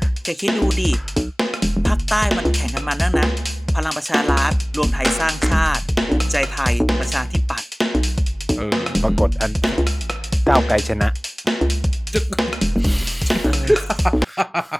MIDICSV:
0, 0, Header, 1, 3, 480
1, 0, Start_track
1, 0, Tempo, 458015
1, 22, Time_signature, 4, 2, 24, 8
1, 14929, End_track
2, 0, Start_track
2, 0, Title_t, "FM bass"
2, 0, Program_c, 0, 39
2, 0, Note_on_c, 0, 35, 103
2, 144, Note_off_c, 0, 35, 0
2, 650, Note_on_c, 0, 35, 90
2, 890, Note_on_c, 0, 31, 89
2, 906, Note_off_c, 0, 35, 0
2, 1206, Note_off_c, 0, 31, 0
2, 1221, Note_on_c, 0, 35, 106
2, 1354, Note_off_c, 0, 35, 0
2, 1702, Note_on_c, 0, 28, 93
2, 1834, Note_off_c, 0, 28, 0
2, 1850, Note_on_c, 0, 28, 84
2, 1932, Note_off_c, 0, 28, 0
2, 1941, Note_on_c, 0, 30, 101
2, 2544, Note_off_c, 0, 30, 0
2, 2569, Note_on_c, 0, 37, 91
2, 2810, Note_on_c, 0, 33, 88
2, 2826, Note_off_c, 0, 37, 0
2, 3264, Note_off_c, 0, 33, 0
2, 3290, Note_on_c, 0, 37, 103
2, 3984, Note_off_c, 0, 37, 0
2, 4490, Note_on_c, 0, 37, 89
2, 4730, Note_on_c, 0, 33, 91
2, 4745, Note_off_c, 0, 37, 0
2, 5045, Note_off_c, 0, 33, 0
2, 5061, Note_on_c, 0, 30, 81
2, 5664, Note_off_c, 0, 30, 0
2, 5690, Note_on_c, 0, 35, 80
2, 5772, Note_off_c, 0, 35, 0
2, 5780, Note_on_c, 0, 28, 101
2, 6384, Note_off_c, 0, 28, 0
2, 6409, Note_on_c, 0, 35, 90
2, 6649, Note_on_c, 0, 31, 90
2, 6664, Note_off_c, 0, 35, 0
2, 7104, Note_off_c, 0, 31, 0
2, 7129, Note_on_c, 0, 35, 104
2, 7824, Note_off_c, 0, 35, 0
2, 8329, Note_on_c, 0, 35, 90
2, 8569, Note_on_c, 0, 31, 91
2, 8585, Note_off_c, 0, 35, 0
2, 8885, Note_off_c, 0, 31, 0
2, 8900, Note_on_c, 0, 35, 105
2, 9033, Note_off_c, 0, 35, 0
2, 9379, Note_on_c, 0, 28, 94
2, 9513, Note_off_c, 0, 28, 0
2, 9529, Note_on_c, 0, 28, 83
2, 9611, Note_off_c, 0, 28, 0
2, 9620, Note_on_c, 0, 30, 101
2, 10224, Note_off_c, 0, 30, 0
2, 10250, Note_on_c, 0, 37, 91
2, 10489, Note_on_c, 0, 33, 91
2, 10505, Note_off_c, 0, 37, 0
2, 10944, Note_off_c, 0, 33, 0
2, 10970, Note_on_c, 0, 37, 105
2, 11664, Note_off_c, 0, 37, 0
2, 12171, Note_on_c, 0, 37, 90
2, 12409, Note_on_c, 0, 33, 90
2, 12425, Note_off_c, 0, 37, 0
2, 12741, Note_on_c, 0, 37, 84
2, 12756, Note_off_c, 0, 33, 0
2, 13205, Note_off_c, 0, 37, 0
2, 13221, Note_on_c, 0, 28, 85
2, 13354, Note_off_c, 0, 28, 0
2, 13370, Note_on_c, 0, 30, 91
2, 13452, Note_off_c, 0, 30, 0
2, 13460, Note_on_c, 0, 28, 99
2, 14064, Note_off_c, 0, 28, 0
2, 14090, Note_on_c, 0, 35, 92
2, 14331, Note_on_c, 0, 31, 89
2, 14347, Note_off_c, 0, 35, 0
2, 14785, Note_off_c, 0, 31, 0
2, 14811, Note_on_c, 0, 35, 103
2, 14929, Note_off_c, 0, 35, 0
2, 14929, End_track
3, 0, Start_track
3, 0, Title_t, "Drums"
3, 21, Note_on_c, 9, 36, 115
3, 22, Note_on_c, 9, 42, 70
3, 126, Note_off_c, 9, 36, 0
3, 127, Note_off_c, 9, 42, 0
3, 172, Note_on_c, 9, 42, 38
3, 263, Note_on_c, 9, 46, 104
3, 277, Note_off_c, 9, 42, 0
3, 368, Note_off_c, 9, 46, 0
3, 412, Note_on_c, 9, 42, 69
3, 502, Note_on_c, 9, 38, 118
3, 516, Note_off_c, 9, 42, 0
3, 607, Note_off_c, 9, 38, 0
3, 652, Note_on_c, 9, 42, 39
3, 743, Note_on_c, 9, 46, 107
3, 757, Note_off_c, 9, 42, 0
3, 848, Note_off_c, 9, 46, 0
3, 890, Note_on_c, 9, 36, 103
3, 891, Note_on_c, 9, 42, 69
3, 983, Note_off_c, 9, 42, 0
3, 983, Note_on_c, 9, 42, 71
3, 995, Note_off_c, 9, 36, 0
3, 1087, Note_off_c, 9, 42, 0
3, 1131, Note_on_c, 9, 42, 69
3, 1221, Note_on_c, 9, 36, 58
3, 1221, Note_on_c, 9, 46, 107
3, 1236, Note_off_c, 9, 42, 0
3, 1326, Note_off_c, 9, 36, 0
3, 1326, Note_off_c, 9, 46, 0
3, 1461, Note_on_c, 9, 38, 116
3, 1566, Note_off_c, 9, 38, 0
3, 1611, Note_on_c, 9, 37, 66
3, 1611, Note_on_c, 9, 42, 55
3, 1701, Note_on_c, 9, 46, 108
3, 1716, Note_off_c, 9, 37, 0
3, 1716, Note_off_c, 9, 42, 0
3, 1806, Note_off_c, 9, 46, 0
3, 1941, Note_on_c, 9, 36, 115
3, 1941, Note_on_c, 9, 42, 69
3, 2046, Note_off_c, 9, 36, 0
3, 2046, Note_off_c, 9, 42, 0
3, 2091, Note_on_c, 9, 42, 38
3, 2181, Note_on_c, 9, 46, 112
3, 2195, Note_off_c, 9, 42, 0
3, 2286, Note_off_c, 9, 46, 0
3, 2330, Note_on_c, 9, 36, 60
3, 2330, Note_on_c, 9, 42, 71
3, 2422, Note_on_c, 9, 38, 115
3, 2435, Note_off_c, 9, 36, 0
3, 2435, Note_off_c, 9, 42, 0
3, 2526, Note_off_c, 9, 38, 0
3, 2571, Note_on_c, 9, 42, 39
3, 2662, Note_on_c, 9, 46, 113
3, 2676, Note_off_c, 9, 42, 0
3, 2766, Note_off_c, 9, 46, 0
3, 2811, Note_on_c, 9, 42, 70
3, 2901, Note_off_c, 9, 42, 0
3, 2901, Note_on_c, 9, 37, 67
3, 2901, Note_on_c, 9, 42, 71
3, 3006, Note_off_c, 9, 37, 0
3, 3006, Note_off_c, 9, 42, 0
3, 3051, Note_on_c, 9, 42, 71
3, 3141, Note_on_c, 9, 36, 100
3, 3141, Note_on_c, 9, 46, 111
3, 3156, Note_off_c, 9, 42, 0
3, 3246, Note_off_c, 9, 36, 0
3, 3246, Note_off_c, 9, 46, 0
3, 3382, Note_on_c, 9, 38, 110
3, 3487, Note_off_c, 9, 38, 0
3, 3531, Note_on_c, 9, 42, 56
3, 3621, Note_on_c, 9, 46, 113
3, 3636, Note_off_c, 9, 42, 0
3, 3726, Note_off_c, 9, 46, 0
3, 3861, Note_on_c, 9, 36, 115
3, 3862, Note_on_c, 9, 42, 70
3, 3966, Note_off_c, 9, 36, 0
3, 3967, Note_off_c, 9, 42, 0
3, 4010, Note_on_c, 9, 42, 38
3, 4101, Note_on_c, 9, 46, 110
3, 4115, Note_off_c, 9, 42, 0
3, 4206, Note_off_c, 9, 46, 0
3, 4251, Note_on_c, 9, 42, 70
3, 4341, Note_on_c, 9, 38, 121
3, 4356, Note_off_c, 9, 42, 0
3, 4446, Note_off_c, 9, 38, 0
3, 4491, Note_on_c, 9, 42, 39
3, 4582, Note_on_c, 9, 37, 60
3, 4582, Note_on_c, 9, 46, 116
3, 4596, Note_off_c, 9, 42, 0
3, 4687, Note_off_c, 9, 37, 0
3, 4687, Note_off_c, 9, 46, 0
3, 4730, Note_on_c, 9, 36, 106
3, 4731, Note_on_c, 9, 42, 68
3, 4822, Note_off_c, 9, 42, 0
3, 4822, Note_on_c, 9, 42, 68
3, 4835, Note_off_c, 9, 36, 0
3, 4927, Note_off_c, 9, 42, 0
3, 4970, Note_on_c, 9, 42, 68
3, 5061, Note_on_c, 9, 36, 58
3, 5062, Note_on_c, 9, 46, 113
3, 5075, Note_off_c, 9, 42, 0
3, 5166, Note_off_c, 9, 36, 0
3, 5167, Note_off_c, 9, 46, 0
3, 5302, Note_on_c, 9, 38, 113
3, 5302, Note_on_c, 9, 39, 108
3, 5407, Note_off_c, 9, 38, 0
3, 5407, Note_off_c, 9, 39, 0
3, 5451, Note_on_c, 9, 42, 56
3, 5542, Note_on_c, 9, 46, 111
3, 5556, Note_off_c, 9, 42, 0
3, 5646, Note_off_c, 9, 46, 0
3, 5690, Note_on_c, 9, 39, 82
3, 5781, Note_on_c, 9, 36, 123
3, 5781, Note_on_c, 9, 42, 66
3, 5795, Note_off_c, 9, 39, 0
3, 5886, Note_off_c, 9, 36, 0
3, 5886, Note_off_c, 9, 42, 0
3, 5930, Note_on_c, 9, 42, 37
3, 6021, Note_on_c, 9, 46, 111
3, 6035, Note_off_c, 9, 42, 0
3, 6126, Note_off_c, 9, 46, 0
3, 6169, Note_on_c, 9, 36, 62
3, 6170, Note_on_c, 9, 42, 66
3, 6260, Note_on_c, 9, 38, 125
3, 6274, Note_off_c, 9, 36, 0
3, 6274, Note_off_c, 9, 42, 0
3, 6365, Note_off_c, 9, 38, 0
3, 6409, Note_on_c, 9, 42, 38
3, 6501, Note_on_c, 9, 37, 62
3, 6501, Note_on_c, 9, 46, 112
3, 6514, Note_off_c, 9, 42, 0
3, 6605, Note_off_c, 9, 37, 0
3, 6605, Note_off_c, 9, 46, 0
3, 6649, Note_on_c, 9, 42, 65
3, 6740, Note_off_c, 9, 42, 0
3, 6740, Note_on_c, 9, 37, 74
3, 6740, Note_on_c, 9, 42, 68
3, 6845, Note_off_c, 9, 37, 0
3, 6845, Note_off_c, 9, 42, 0
3, 6888, Note_on_c, 9, 42, 68
3, 6979, Note_on_c, 9, 46, 114
3, 6980, Note_on_c, 9, 36, 108
3, 6993, Note_off_c, 9, 42, 0
3, 7084, Note_off_c, 9, 46, 0
3, 7085, Note_off_c, 9, 36, 0
3, 7219, Note_on_c, 9, 38, 118
3, 7324, Note_off_c, 9, 38, 0
3, 7368, Note_on_c, 9, 42, 54
3, 7459, Note_on_c, 9, 46, 115
3, 7473, Note_off_c, 9, 42, 0
3, 7564, Note_off_c, 9, 46, 0
3, 7700, Note_on_c, 9, 36, 123
3, 7700, Note_on_c, 9, 42, 64
3, 7805, Note_off_c, 9, 36, 0
3, 7805, Note_off_c, 9, 42, 0
3, 7849, Note_on_c, 9, 42, 36
3, 7940, Note_on_c, 9, 46, 108
3, 7954, Note_off_c, 9, 42, 0
3, 8045, Note_off_c, 9, 46, 0
3, 8089, Note_on_c, 9, 42, 66
3, 8179, Note_on_c, 9, 38, 126
3, 8193, Note_off_c, 9, 42, 0
3, 8284, Note_off_c, 9, 38, 0
3, 8329, Note_on_c, 9, 42, 36
3, 8420, Note_on_c, 9, 46, 110
3, 8434, Note_off_c, 9, 42, 0
3, 8524, Note_off_c, 9, 46, 0
3, 8569, Note_on_c, 9, 36, 113
3, 8569, Note_on_c, 9, 42, 64
3, 8660, Note_off_c, 9, 42, 0
3, 8660, Note_on_c, 9, 42, 65
3, 8674, Note_off_c, 9, 36, 0
3, 8765, Note_off_c, 9, 42, 0
3, 8809, Note_on_c, 9, 42, 64
3, 8900, Note_on_c, 9, 36, 62
3, 8900, Note_on_c, 9, 46, 109
3, 8914, Note_off_c, 9, 42, 0
3, 9004, Note_off_c, 9, 46, 0
3, 9005, Note_off_c, 9, 36, 0
3, 9140, Note_on_c, 9, 38, 123
3, 9244, Note_off_c, 9, 38, 0
3, 9289, Note_on_c, 9, 37, 73
3, 9289, Note_on_c, 9, 42, 52
3, 9380, Note_on_c, 9, 46, 110
3, 9394, Note_off_c, 9, 37, 0
3, 9394, Note_off_c, 9, 42, 0
3, 9485, Note_off_c, 9, 46, 0
3, 9620, Note_on_c, 9, 42, 65
3, 9621, Note_on_c, 9, 36, 123
3, 9725, Note_off_c, 9, 36, 0
3, 9725, Note_off_c, 9, 42, 0
3, 9769, Note_on_c, 9, 42, 36
3, 9860, Note_on_c, 9, 46, 100
3, 9874, Note_off_c, 9, 42, 0
3, 9965, Note_off_c, 9, 46, 0
3, 10009, Note_on_c, 9, 42, 64
3, 10010, Note_on_c, 9, 36, 67
3, 10100, Note_on_c, 9, 38, 127
3, 10114, Note_off_c, 9, 36, 0
3, 10114, Note_off_c, 9, 42, 0
3, 10204, Note_off_c, 9, 38, 0
3, 10249, Note_on_c, 9, 42, 36
3, 10340, Note_on_c, 9, 37, 60
3, 10340, Note_on_c, 9, 46, 107
3, 10354, Note_off_c, 9, 42, 0
3, 10445, Note_off_c, 9, 37, 0
3, 10445, Note_off_c, 9, 46, 0
3, 10490, Note_on_c, 9, 42, 63
3, 10581, Note_off_c, 9, 42, 0
3, 10581, Note_on_c, 9, 37, 73
3, 10581, Note_on_c, 9, 42, 63
3, 10685, Note_off_c, 9, 37, 0
3, 10685, Note_off_c, 9, 42, 0
3, 10730, Note_on_c, 9, 42, 64
3, 10821, Note_on_c, 9, 36, 114
3, 10821, Note_on_c, 9, 46, 106
3, 10834, Note_off_c, 9, 42, 0
3, 10925, Note_off_c, 9, 46, 0
3, 10926, Note_off_c, 9, 36, 0
3, 11060, Note_on_c, 9, 38, 126
3, 11165, Note_off_c, 9, 38, 0
3, 11210, Note_on_c, 9, 42, 51
3, 11301, Note_on_c, 9, 46, 109
3, 11315, Note_off_c, 9, 42, 0
3, 11406, Note_off_c, 9, 46, 0
3, 11541, Note_on_c, 9, 36, 125
3, 11542, Note_on_c, 9, 42, 67
3, 11646, Note_off_c, 9, 36, 0
3, 11647, Note_off_c, 9, 42, 0
3, 11690, Note_on_c, 9, 42, 36
3, 11781, Note_on_c, 9, 46, 99
3, 11795, Note_off_c, 9, 42, 0
3, 11886, Note_off_c, 9, 46, 0
3, 11930, Note_on_c, 9, 42, 65
3, 12021, Note_on_c, 9, 38, 125
3, 12035, Note_off_c, 9, 42, 0
3, 12126, Note_off_c, 9, 38, 0
3, 12170, Note_on_c, 9, 42, 36
3, 12261, Note_on_c, 9, 46, 103
3, 12275, Note_off_c, 9, 42, 0
3, 12365, Note_off_c, 9, 46, 0
3, 12409, Note_on_c, 9, 42, 65
3, 12410, Note_on_c, 9, 36, 112
3, 12501, Note_off_c, 9, 42, 0
3, 12501, Note_on_c, 9, 42, 65
3, 12515, Note_off_c, 9, 36, 0
3, 12606, Note_off_c, 9, 42, 0
3, 12649, Note_on_c, 9, 42, 66
3, 12741, Note_on_c, 9, 36, 65
3, 12741, Note_on_c, 9, 46, 104
3, 12754, Note_off_c, 9, 42, 0
3, 12845, Note_off_c, 9, 46, 0
3, 12846, Note_off_c, 9, 36, 0
3, 12980, Note_on_c, 9, 38, 123
3, 13085, Note_off_c, 9, 38, 0
3, 13129, Note_on_c, 9, 37, 69
3, 13129, Note_on_c, 9, 42, 53
3, 13219, Note_on_c, 9, 46, 104
3, 13234, Note_off_c, 9, 37, 0
3, 13234, Note_off_c, 9, 42, 0
3, 13324, Note_off_c, 9, 46, 0
3, 13460, Note_on_c, 9, 42, 70
3, 13461, Note_on_c, 9, 36, 120
3, 13565, Note_off_c, 9, 42, 0
3, 13566, Note_off_c, 9, 36, 0
3, 13609, Note_on_c, 9, 42, 36
3, 13700, Note_on_c, 9, 46, 105
3, 13714, Note_off_c, 9, 42, 0
3, 13804, Note_off_c, 9, 46, 0
3, 13850, Note_on_c, 9, 36, 61
3, 13850, Note_on_c, 9, 42, 69
3, 13941, Note_on_c, 9, 38, 123
3, 13955, Note_off_c, 9, 36, 0
3, 13955, Note_off_c, 9, 42, 0
3, 14046, Note_off_c, 9, 38, 0
3, 14090, Note_on_c, 9, 42, 38
3, 14181, Note_on_c, 9, 37, 57
3, 14181, Note_on_c, 9, 46, 106
3, 14195, Note_off_c, 9, 42, 0
3, 14286, Note_off_c, 9, 37, 0
3, 14286, Note_off_c, 9, 46, 0
3, 14330, Note_on_c, 9, 42, 67
3, 14421, Note_off_c, 9, 42, 0
3, 14421, Note_on_c, 9, 37, 66
3, 14421, Note_on_c, 9, 42, 68
3, 14526, Note_off_c, 9, 37, 0
3, 14526, Note_off_c, 9, 42, 0
3, 14570, Note_on_c, 9, 42, 68
3, 14661, Note_on_c, 9, 36, 106
3, 14662, Note_on_c, 9, 46, 103
3, 14675, Note_off_c, 9, 42, 0
3, 14766, Note_off_c, 9, 36, 0
3, 14767, Note_off_c, 9, 46, 0
3, 14929, End_track
0, 0, End_of_file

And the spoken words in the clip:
แกคิดดูดิภาคใต้มันแข่งกันมานั่นนะพลังประชารัฐรวมไทยสร้างชาติ ภูมิใจไทยประชาธิปัตย์เออ อืม ปรากฏอันก้าวไกลชนะเออ